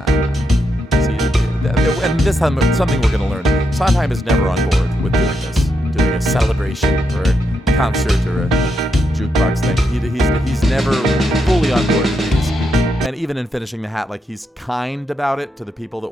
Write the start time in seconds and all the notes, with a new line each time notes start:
0.07 C#2 G3 A#3 D#4 G4 A#4, kick, closed hi-hat
0.34 D#2 A#2, closed hi-hat
0.50 A#1 A#2, kick, closed hi-hat
0.78 D#2 A#2
0.91 C#2 A#2 G3 A#3 D#4 G4 A#4, kick, closed hi-hat
1.19 C2 A#3 D#4 G4 A#4, closed hi-hat
1.34 A#1, kick, cross-stick, closed hi-hat
1.61 D#2 A#2 C3
1.76 C3 G3 A#3 D#4 G4 A#4, kick, open hi-hat
2.04 A#3 D#4 G4 A#4, closed hi-hat
2.19 D#2 C3, kick, closed hi-hat
2.46 D#2 A#2
2.61 A#1 A#2 G3 A#3 D#4 G4 A#4, kick, closed hi-hat
2.88 D#2 A#2 C3 A#3 D#4 G4 A#4, closed hi-hat
3.03 C2, kick, cross-stick, closed hi-hat
3.29 D#2 A#2
3.45 C#2 G3 A#3 D#4 G4 A#4, kick, cross-stick, closed hi-hat
3.72 D#2 A#2, closed hi-hat
3.87 A#1 A#2, kick, closed hi-hat
4.15 D#2 A#2
4.29 C#2 A#2 G3 A#3 D#4 G4 A#4, kick, closed hi-hat
4.56 C2 A#3 D#4 G4 A#4, closed hi-hat
4.71 A#1, kick, cross-stick, closed hi-hat
4.98 D#2 A#2 C3
5.13 D#3 G3 A#3 D#4 G4 A#4, kick, open hi-hat
5.41 closed hi-hat
5.56 D#2 C3, kick, closed hi-hat
5.83 D#2 A#2
5.98 A#1 A#2 G3 A#3 D#4 G4 A#4, kick, closed hi-hat
6.25 D#2 A#2 C3 A#3 D#4 G4 A#4, closed hi-hat
6.40 C2, kick, cross-stick, closed hi-hat
6.67 D#2 A#2
6.82 C#2 G3 A#3 D#4 G4 A#4, kick, cross-stick, closed hi-hat
7.09 D#2 A#2, closed hi-hat
7.25 A#1 A#2, kick, closed hi-hat
7.51 D#2 A#2
7.67 C#2 A#2 G3 A#3 D#4 G4 A#4, kick, closed hi-hat
7.94 C2 A#3 D#4 G4 A#4, closed hi-hat
8.09 A#1, kick, cross-stick, closed hi-hat
8.36 D#2 A#2 C3
8.51 C3 G3 A#3 D#4 G4 A#4, kick, open hi-hat
8.78 A#3 D#4 G4 A#4, closed hi-hat
8.93 D#2 C3, kick, closed hi-hat
9.20 D#2 A#2
9.35 A#1 A#2 G3 A#3 D#4 G4 A#4, kick, closed hi-hat
9.62 D#2 A#2 C3 A#3 D#4 G4 A#4, closed hi-hat
9.77 C2, kick, cross-stick, closed hi-hat
10.05 D#2 A#2
10.19 C#2 G3 A#3 D#4 G4 A#4, kick, closed hi-hat
10.46 D#2 A#2, closed hi-hat
10.62 A#1 A#2, kick, snare
10.77 snare
10.88 D#2 A#2, snare
11.04 C#2 A#2 G3 A#3 D#4 G4 A#4, snare
11.20 snare
11.31 C2 A#3 D#4 G4 A#4, snare
11.47 A#1, kick, snare
11.62 snare
11.74 D#2 A#2 C3, snare
11.89 D#3 G3 A#3 D#4 G4 A#4, snare
12.04 snare
12.19 snare
12.31 D#2 C3, kick, crash
12.58 D#2 A#2
12.73 A#1 A#2 G3 A#3 D#4 G4 A#4, kick, closed hi-hat
13.00 D#2 A#2 C3 A#3 D#4 G4 A#4, closed hi-hat